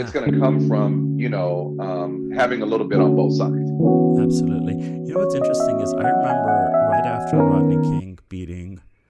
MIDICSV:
0, 0, Header, 1, 2, 480
1, 0, Start_track
1, 0, Tempo, 882353
1, 165, Time_signature, 4, 2, 24, 8
1, 4354, End_track
2, 0, Start_track
2, 0, Title_t, "FM electric piano"
2, 0, Program_c, 0, 5
2, 143, Note_on_c, 0, 50, 64
2, 156, Note_on_c, 0, 57, 61
2, 170, Note_on_c, 0, 61, 57
2, 183, Note_on_c, 0, 66, 70
2, 249, Control_c, 0, 64, 127
2, 1572, Note_off_c, 0, 50, 0
2, 1578, Note_off_c, 0, 57, 0
2, 1586, Note_off_c, 0, 61, 0
2, 1592, Note_off_c, 0, 66, 0
2, 1595, Note_on_c, 0, 50, 52
2, 1603, Note_on_c, 0, 57, 48
2, 1609, Note_on_c, 0, 61, 52
2, 1616, Note_on_c, 0, 66, 62
2, 2066, Note_on_c, 0, 52, 67
2, 2080, Note_off_c, 0, 50, 0
2, 2080, Note_on_c, 0, 58, 49
2, 2084, Note_off_c, 0, 57, 0
2, 2087, Note_off_c, 0, 61, 0
2, 2090, Note_off_c, 0, 66, 0
2, 2093, Control_c, 0, 64, 0
2, 2093, Note_on_c, 0, 61, 59
2, 2106, Note_on_c, 0, 66, 72
2, 2115, Note_on_c, 0, 59, 63
2, 2123, Note_off_c, 0, 58, 0
2, 2183, Control_c, 0, 64, 127
2, 2805, Note_on_c, 0, 73, 62
2, 2934, Note_off_c, 0, 73, 0
2, 2945, Note_on_c, 0, 75, 61
2, 3038, Note_off_c, 0, 75, 0
2, 3046, Note_on_c, 0, 76, 69
2, 3269, Note_off_c, 0, 76, 0
2, 3287, Note_on_c, 0, 78, 70
2, 3415, Note_off_c, 0, 78, 0
2, 3425, Note_on_c, 0, 80, 59
2, 3518, Note_off_c, 0, 80, 0
2, 3525, Note_on_c, 0, 78, 71
2, 3654, Note_off_c, 0, 78, 0
2, 3665, Note_on_c, 0, 76, 63
2, 3758, Note_off_c, 0, 76, 0
2, 3766, Note_on_c, 0, 80, 67
2, 3973, Note_off_c, 0, 52, 0
2, 3986, Note_on_c, 0, 51, 68
2, 3987, Note_off_c, 0, 61, 0
2, 3989, Note_off_c, 0, 80, 0
2, 3993, Note_off_c, 0, 59, 0
2, 3994, Note_off_c, 0, 66, 0
2, 3999, Note_on_c, 0, 59, 59
2, 4011, Control_c, 0, 64, 0
2, 4011, Note_on_c, 0, 61, 61
2, 4025, Note_on_c, 0, 70, 76
2, 4102, Control_c, 0, 64, 127
2, 4354, Note_off_c, 0, 51, 0
2, 4354, Note_off_c, 0, 59, 0
2, 4354, Note_off_c, 0, 61, 0
2, 4354, Note_off_c, 0, 70, 0
2, 4354, End_track
0, 0, End_of_file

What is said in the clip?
it's gonna come from you know um, having a little bit on both sides. Absolutely. You know what's interesting is I remember right after Rodney King beating,